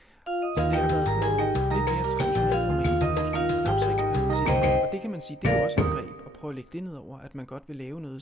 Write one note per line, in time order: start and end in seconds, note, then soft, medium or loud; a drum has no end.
0.26 0.41 F4 medium
0.26 0.42 F5 medium
0.42 0.57 D#5 medium
0.42 0.57 D#6 medium
0.56 1.02 D#2 loud
0.56 0.70 D#3 medium
0.56 0.70 D#4 medium
0.56 0.73 F4 medium
0.56 0.70 D#5 medium
0.56 0.73 F5 loud
0.56 cowbell loud
0.56 high conga soft
0.56 maracas medium
0.72 0.99 D#3 medium
0.72 0.99 D#4 medium
0.72 1.05 G4 medium
0.72 1.00 D#5 medium
0.72 1.07 G5 loud
0.72 high conga soft
0.72 claves medium
0.72 maracas medium
0.88 cowbell medium
0.88 high conga medium
0.88 maracas medium
1.05 1.51 G#1 medium
1.05 1.19 G3 medium
1.05 1.19 G4 medium
1.05 1.19 G#4 medium
1.05 1.22 A#4 medium
1.05 1.21 A#5 medium
1.05 cowbell medium
1.05 high conga soft
1.05 maracas soft
1.21 1.35 G3 medium
1.21 1.36 G4 medium
1.21 1.36 G#4 medium
1.21 1.38 G#4 medium
1.21 1.39 G#5 medium
1.21 cowbell loud
1.21 high conga soft
1.21 maracas medium
1.38 1.52 D#3 medium
1.38 1.52 D#4 medium
1.38 1.69 G4 medium
1.38 1.52 D#5 medium
1.38 1.69 G5 medium
1.38 high conga soft
1.38 claves medium
1.55 2.30 C2 medium
1.55 1.68 G3 medium
1.55 1.68 G4 medium
1.55 1.68 G#4 medium
1.55 cowbell medium
1.55 high conga soft
1.55 maracas medium
1.70 1.97 D#3 medium
1.70 1.97 D#4 medium
1.70 2.16 A#4 medium
1.70 1.97 D#5 medium
1.70 2.16 A#5 loud
1.70 maracas soft
1.87 cowbell loud
1.87 high conga soft
1.87 claves medium
1.87 maracas medium
2.04 2.30 G3 medium
2.04 2.30 G4 medium
2.04 2.31 A#4 medium
2.04 high conga soft
2.04 maracas medium
2.19 2.35 G4 medium
2.19 2.35 G5 medium
2.19 cowbell medium
2.19 high conga medium
2.19 claves medium
2.19 maracas medium
2.35 2.66 A#1 medium
2.35 2.62 D3 medium
2.35 2.63 D4 medium
2.35 2.44 G4 medium
2.35 2.63 D5 medium
2.35 2.43 G5 medium
2.35 cowbell medium
2.35 maracas soft
2.52 2.83 F4 medium
2.52 2.83 F5 medium
2.52 cowbell loud
2.52 high conga soft
2.52 maracas medium
2.68 2.83 D2 medium
2.68 2.95 F3 medium
2.68 2.96 F4 medium
2.68 2.96 G#4 medium
2.68 high conga soft
2.84 3.60 D#2 loud
2.84 2.93 F4 medium
2.84 2.93 F5 medium
2.84 cowbell medium
2.84 high conga medium
2.84 claves medium
2.84 maracas medium
3.01 3.14 D#3 loud
3.01 3.15 D#4 loud
3.01 3.15 D#5 medium
3.01 3.32 D#5 medium
3.01 3.32 D#6 medium
3.01 cowbell medium
3.01 high conga medium
3.01 maracas soft
3.16 3.30 D#3 medium
3.16 3.31 D#4 medium
3.16 3.31 D#5 medium
3.16 cowbell loud
3.16 high conga soft
3.16 maracas medium
3.33 3.60 D#3 loud
3.33 3.60 D#4 medium
3.33 3.65 F4 medium
3.33 3.60 D#5 loud
3.33 3.68 F5 medium
3.33 high conga soft
3.33 claves medium
3.49 cowbell medium
3.49 high conga medium
3.49 maracas medium
3.65 4.11 G#1 medium
3.65 3.79 G3 medium
3.65 3.79 G4 medium
3.65 4.28 G4 medium
3.65 3.80 G#4 medium
3.65 4.28 G5 loud
3.65 cowbell medium
3.65 high conga soft
3.65 maracas soft
3.81 3.95 G3 medium
3.81 3.95 G4 medium
3.81 3.95 G#4 medium
3.81 cowbell loud
3.81 high conga soft
3.81 maracas medium
3.98 4.11 D#3 medium
3.98 4.12 D#4 medium
3.98 4.12 D#5 medium
3.98 high conga soft
3.98 claves medium
4.14 4.45 C2 medium
4.14 4.28 G3 medium
4.14 4.28 G4 medium
4.14 4.28 G#4 medium
4.14 cowbell medium
4.14 high conga soft
4.14 maracas medium
4.29 4.43 D#3 medium
4.29 4.43 D#4 medium
4.29 4.47 A#4 medium
4.29 4.44 D#5 loud
4.29 maracas soft
4.33 4.49 A#5 loud
4.45 4.59 C2 loud
4.45 4.57 C4 loud
4.45 4.56 D#4 medium
4.45 4.57 G4 loud
4.45 4.58 C5 loud
4.45 4.58 D#5 loud
4.45 4.58 G5 loud
4.45 cowbell loud
4.45 high conga loud
4.45 claves loud
4.45 maracas loud
4.62 4.75 C2 loud
4.62 4.73 C4 loud
4.62 4.73 D#4 medium
4.62 4.73 G4 loud
4.62 4.74 C5 loud
4.62 4.74 D#5 loud
4.62 4.74 G5 loud
4.62 cowbell medium
4.62 high conga medium
4.62 claves loud
4.62 maracas loud
5.44 5.57 A#1 loud
5.44 5.55 A#3 loud
5.44 5.55 D4 loud
5.44 5.55 F4 loud
5.44 5.56 A#4 loud
5.44 5.56 D5 medium
5.44 5.56 F5 medium
5.44 cowbell medium
5.44 high conga loud
5.44 claves loud
5.44 maracas loud
5.77 5.92 D#2 loud
5.77 5.92 D#3 medium
5.77 5.92 A#3 medium
5.77 5.92 C4 medium
5.77 5.93 D#4 medium
5.77 5.93 G4 medium
5.77 5.93 A#4 medium
5.77 5.94 D#6 medium
5.77 low bongo loud
5.77 low conga loud
5.77 claves loud
5.77 maracas loud